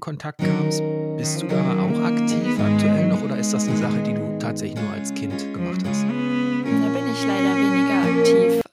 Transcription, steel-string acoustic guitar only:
0.39 1.48 D#3 medium
0.39 1.48 F#3 medium
0.39 1.49 C#4 medium
0.39 1.50 D#4 medium
0.43 1.49 A#4 medium
1.49 2.58 D#3 medium
1.49 2.31 F#3 medium
1.49 2.31 C#4 medium
1.49 2.31 D#4 medium
1.49 2.30 A#4 medium
2.30 2.57 G#3 soft
2.30 2.57 B3 soft
2.30 2.58 D#4 soft
2.30 2.58 G#4 soft
2.57 3.12 G#2 medium
2.57 3.12 D#3 medium
2.57 3.11 G#3 medium
2.57 3.12 B3 medium
2.57 3.12 D#4 medium
2.57 3.14 G#4 medium
3.12 3.68 G#3 soft
3.12 3.67 B3 soft
3.12 3.67 D#4 soft
3.12 3.70 G#4 soft
3.66 4.75 G#2 medium
3.66 4.75 D#3 medium
3.66 4.75 G#3 medium
3.66 4.76 B3 medium
3.66 4.77 D#4 medium
3.70 4.76 G#4 medium
4.76 5.30 C#3 medium
4.76 5.29 G#3 medium
4.76 5.30 C#4 medium
4.76 5.31 F4 medium
4.76 5.31 G#4 medium
5.30 5.84 G#3 medium
5.30 5.85 C#4 medium
5.30 5.86 F4 medium
5.30 5.85 G#4 medium
5.84 6.66 C#3 medium
5.84 6.66 G#3 medium
5.84 6.67 C#4 medium
5.84 6.66 F4 medium
5.84 6.65 G#4 medium
6.66 8.00 A#2 soft
6.66 8.01 F3 soft
6.66 8.02 A#3 soft
6.66 8.03 C#4 soft
6.66 8.02 F4 soft
6.66 8.05 A#4 medium
8.01 8.61 A#2 medium
8.01 8.61 F3 medium
8.01 8.61 A#3 medium
8.01 8.61 C#4 medium
8.01 8.61 F4 medium
8.05 8.61 A#4 medium

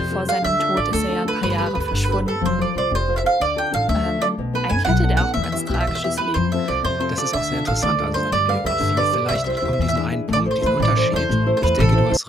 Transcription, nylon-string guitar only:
0.00 0.27 C3 medium
0.11 0.25 F4 soft
0.11 0.25 G4 soft
0.11 0.27 A4 soft
0.27 0.40 F4 soft
0.27 0.40 G4 soft
0.27 0.40 A4 soft
0.42 0.75 D3 medium
0.59 0.73 D4 soft
0.59 0.73 F4 soft
0.59 0.74 A4 medium
0.74 1.02 D4 soft
0.74 1.02 F4 soft
0.74 1.03 A4 soft
0.91 1.24 A3 medium
1.08 1.24 D4 soft
1.08 1.23 F4 soft
1.08 1.24 A4 soft
1.25 1.38 D4 soft
1.25 1.38 F4 soft
1.25 1.38 A4 soft
1.41 1.74 G3 soft
1.59 1.74 G4 soft
1.59 1.74 A4 soft
1.59 1.74 B4 medium
1.75 2.02 G4 soft
1.75 2.02 A4 soft
1.75 2.02 B4 soft
1.92 2.24 D3 medium
2.08 2.24 G4 soft
2.08 2.24 A4 soft
2.08 2.25 B4 soft
2.26 2.38 G4 soft
2.26 2.38 A4 soft
2.26 2.38 B4 soft
2.41 2.73 F3 soft
2.59 2.74 F4 soft
2.59 2.75 A4 soft
2.59 2.75 C5 soft
2.76 3.02 F4 soft
2.76 3.02 A4 soft
2.76 3.02 C5 soft
2.90 3.22 C3 medium
3.08 3.23 F4 soft
3.08 3.23 A4 soft
3.08 3.24 C5 soft
3.24 3.36 F4 soft
3.24 3.37 A4 soft
3.24 3.37 C5 soft
3.40 3.72 D3 soft
3.56 3.70 D4 soft
3.56 3.71 F4 soft
3.56 3.71 A4 soft
3.71 3.98 D4 soft
3.71 3.99 F4 soft
3.71 3.99 A4 soft
3.88 4.20 A3 medium
4.05 4.20 D4 soft
4.05 4.21 F4 soft
4.05 4.21 A4 soft
4.21 4.34 D4 soft
4.21 4.34 F4 soft
4.21 4.35 A4 soft
4.39 4.70 B2 medium
4.53 4.68 B3 soft
4.53 4.69 D#4 soft
4.53 4.69 A4 soft
4.69 4.96 B3 soft
4.69 4.97 D#4 soft
4.69 4.97 A4 soft
4.86 5.18 F#3 medium
5.02 5.18 B3 soft
5.02 5.19 D#4 soft
5.02 5.19 A4 medium
5.20 5.32 B3 soft
5.20 5.33 D#4 soft
5.20 5.32 A4 soft
5.35 5.68 E3 soft
5.53 5.68 B3 soft
5.53 5.69 E4 soft
5.53 5.69 G4 soft
5.69 5.96 B3 soft
5.69 5.97 E4 soft
5.69 5.97 G4 medium
5.86 6.18 B2 soft
6.03 6.19 B3 soft
6.03 6.19 E4 soft
6.03 6.19 G4 soft
6.20 6.32 B3 soft
6.20 6.32 E4 soft
6.20 6.32 G4 soft
6.35 6.68 F3 medium
6.53 6.67 C4 soft
6.53 6.67 F4 soft
6.53 6.67 A4 soft
6.68 6.95 C4 soft
6.68 6.95 F4 soft
6.68 6.95 A4 medium
6.83 7.16 C3 medium
7.00 7.16 C4 soft
7.00 7.16 F4 soft
7.00 7.17 A4 soft
7.17 7.30 C4 soft
7.17 7.30 F4 soft
7.17 7.30 A4 soft
7.34 7.66 D3 soft
7.52 7.66 D4 soft
7.52 7.66 F4 soft
7.52 7.66 A4 medium
7.67 7.94 D4 soft
7.67 7.94 F4 soft
7.67 7.94 A4 soft
7.83 8.15 A3 medium
8.00 8.16 D4 soft
8.00 8.16 F4 soft
8.00 8.16 A4 soft
8.17 8.29 D4 soft
8.17 8.29 F4 soft
8.17 8.30 A4 soft
8.32 8.64 G3 soft
8.48 8.62 G4 soft
8.48 8.64 A4 soft
8.48 8.63 B4 medium
8.64 8.91 G4 soft
8.64 8.92 A4 soft
8.64 8.91 B4 soft
8.79 9.12 D3 medium
8.96 9.12 G4 soft
8.96 9.13 A4 soft
8.96 9.13 B4 medium
9.13 9.26 G4 soft
9.13 9.27 A4 soft
9.13 9.27 B4 soft
9.29 9.62 C3 medium
9.46 9.61 E4 soft
9.46 9.62 G4 soft
9.46 9.62 C5 soft
9.62 9.75 E4 soft
9.62 9.76 G4 soft
9.62 9.76 C5 medium
9.78 10.11 E3 medium
9.95 10.10 D4 soft
9.95 10.10 E4 soft
9.95 10.11 G#4 soft
10.11 10.25 D4 soft
10.11 10.25 E4 soft
10.11 10.25 G#4 soft
10.28 10.61 A3 medium
10.45 10.60 E4 soft
10.45 10.60 A4 soft
10.45 10.61 C5 medium
10.61 10.89 E4 soft
10.61 10.89 A4 soft
10.61 10.89 C5 soft
10.78 11.11 E3 medium
10.96 11.11 E4 soft
10.96 11.11 A4 soft
10.96 11.12 C5 medium
11.12 11.39 E4 soft
11.12 11.39 A4 soft
11.12 11.39 C5 medium
11.30 11.61 A3 medium
11.46 11.60 E4 medium
11.46 11.61 A4 soft
11.46 11.61 C5 medium
11.61 11.88 E4 soft
11.61 11.88 A4 soft
11.61 11.88 C5 medium
11.77 12.09 E3 medium
11.94 12.09 E4 soft
11.94 12.10 A4 soft
11.94 12.10 C5 medium
12.10 12.17 E4 soft
12.10 12.17 A4 soft
12.10 12.17 C5 soft

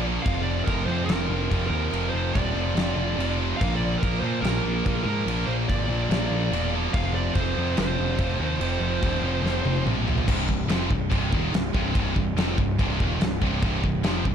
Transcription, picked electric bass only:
0.00 0.17 A#1 medium
0.26 0.61 F1 medium
0.68 0.85 F1 loud
0.88 1.06 F2 medium
1.07 1.26 F1 loud
1.29 1.47 F1 medium
1.51 1.69 F1 medium
1.70 1.88 D#2 medium
1.92 2.10 F1 medium
2.13 2.31 F1 medium
2.35 2.53 D#1 medium
2.55 2.73 F1 medium
2.76 2.93 F1 loud
2.96 3.14 F1 medium
3.17 3.52 F1 medium
3.61 3.96 A#1 medium
4.03 4.20 A#1 loud
4.22 4.40 A#2 medium
4.42 4.60 A#1 loud
4.64 4.81 A#1 loud
4.86 5.03 A#1 medium
5.05 5.23 G#2 medium
5.26 5.44 A#1 medium
5.47 5.65 A#1 medium
5.69 5.86 G#1 loud
5.88 6.06 A#1 medium
6.09 6.27 A#1 loud
6.30 6.48 A#1 medium
6.51 6.86 E1 medium
6.94 7.29 F1 medium
7.35 7.53 F1 loud
7.58 7.75 F2 medium
7.78 7.95 F1 loud
7.98 8.16 F1 medium
8.19 8.36 F1 medium
8.40 8.57 D#2 medium
8.60 8.78 F1 medium
8.80 8.98 F1 medium
9.03 9.20 D#1 loud
9.22 9.40 F1 medium
9.43 9.61 F1 loud
9.64 9.82 F1 medium
9.86 10.21 A#1 medium
10.28 10.47 C1 medium
10.49 10.67 C1 medium
10.68 10.88 F1 loud
10.90 11.10 C1 medium
11.12 11.31 C1 loud
11.33 11.51 D#1 medium
11.52 11.72 C1 medium
11.74 11.93 C1 loud
11.95 12.14 C1 medium
12.16 12.35 C1 medium
12.36 12.56 F1 loud
12.58 12.77 C1 medium
12.79 12.98 C1 loud
13.00 13.19 D#1 loud
13.20 13.40 C1 medium
13.42 13.61 C1 loud
13.63 13.82 C1 medium
13.84 14.03 C1 medium
14.04 14.23 F1 loud
14.26 14.35 C1 medium

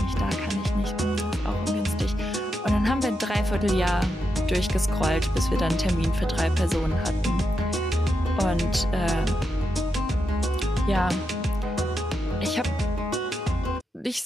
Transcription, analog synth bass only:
0.00 0.27 G#1 loud
3.68 4.65 G#1 medium
4.70 6.40 G#1 loud
6.39 6.66 D#2 medium
6.72 7.00 D#1 medium
7.06 7.52 G#1 medium
7.92 8.36 D#2 medium
8.40 10.04 F#1 loud
10.09 10.56 C#2 loud
10.61 11.05 G#1 loud

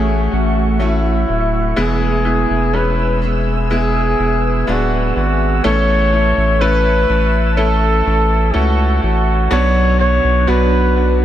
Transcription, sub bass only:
0.00 0.28 A1 medium
0.33 1.25 A1 medium
1.29 1.74 D1 medium
1.77 2.46 E1 loud
2.50 4.15 E1 loud
4.19 4.64 E1 medium
4.68 5.13 D1 medium
5.16 5.61 G#1 medium
5.65 6.33 A1 loud
6.37 7.06 A1 loud
7.09 8.02 A1 loud
8.07 8.51 A1 loud
8.55 9.00 C#2 medium
9.03 9.48 A1 medium
9.51 10.20 B1 loud
10.24 10.46 B1 loud
10.48 11.25 B1 medium

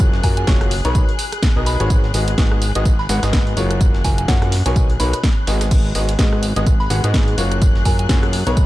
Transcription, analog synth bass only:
0.00 0.22 F#1 loud
0.24 0.45 F#2 loud
0.47 0.82 F#1 loud
0.85 1.05 B1 medium
1.56 1.77 B1 loud
1.80 2.12 G#1 loud
2.14 2.36 G#1 loud
2.38 2.73 G#1 loud
2.75 3.07 G#1 medium
3.09 3.20 G#1 loud
3.23 3.55 G#1 loud
3.57 4.03 F#1 loud
4.05 4.26 F#1 loud
4.28 4.63 F#2 loud
4.66 4.98 B1 medium
5.00 5.14 B1 loud
5.47 5.93 G#1 loud
5.95 6.17 G#1 loud
6.19 6.54 G#1 loud
6.56 6.88 G#1 loud
6.90 7.01 G#1 loud
7.04 7.36 G#2 loud
7.38 7.83 F#1 loud
7.85 8.07 F#2 loud
8.09 8.44 F#2 medium
8.47 8.66 B1 loud

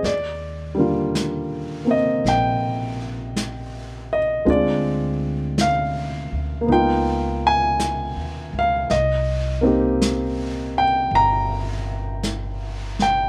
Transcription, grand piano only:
0.00 0.13 G#4 soft
0.05 1.96 D5 medium
0.75 4.48 D3 soft
0.75 4.46 G3 soft
0.75 1.83 A#3 soft
0.80 4.45 F4 soft
1.85 4.46 A#3 soft
1.85 4.44 C4 soft
1.91 2.27 D#5 medium
2.28 4.18 G5 medium
4.13 4.49 D#5 medium
4.45 6.68 G#3 soft
4.45 6.68 C4 soft
4.45 6.68 D4 soft
4.45 6.68 F4 soft
4.50 5.63 D5 medium
5.61 6.66 F5 medium
6.61 8.86 A#3 soft
6.66 8.89 B3 soft
6.66 8.90 D#4 soft
6.72 8.92 F4 medium
6.72 7.48 G5 medium
7.47 8.59 G#5 medium
8.59 8.90 F5 medium
8.91 10.82 D#5 medium
9.61 13.29 A#3 soft
9.61 13.29 C4 soft
9.61 13.29 D#4 soft
9.67 13.29 G4 soft
10.78 11.11 G5 medium
11.15 12.97 A#5 medium
13.02 13.29 G5 medium

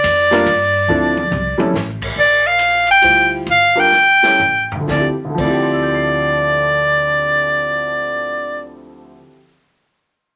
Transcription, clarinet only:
0.00 1.75 D5 medium
2.19 2.48 D5 medium
2.46 2.88 F5 medium
2.91 3.30 G5 loud
3.51 3.81 F5 medium
3.80 4.72 G5 medium
4.90 5.07 D5 medium
5.40 8.66 D5 medium

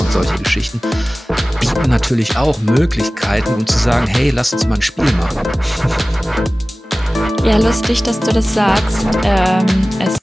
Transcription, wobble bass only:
0.00 0.35 A1 loud
1.29 1.73 A1 loud
1.75 2.06 A1 medium
3.23 3.35 A1 medium
3.37 3.44 A1 medium
3.69 4.04 A1 loud
4.99 5.42 A1 medium
5.45 5.75 A1 medium
5.77 5.98 A1 medium
6.00 6.21 A1 loud
6.23 6.44 A1 loud
6.92 7.27 A1 medium
7.38 7.73 A1 loud
8.68 9.12 A1 medium
9.14 9.44 A1 medium

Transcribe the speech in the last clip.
und solche Geschichten bieten natürlich auch Möglichkeiten, um zu sagen, hey, lass uns mal ein Spiel machen. Ja, lustig, dass du das sagst. Ähm, es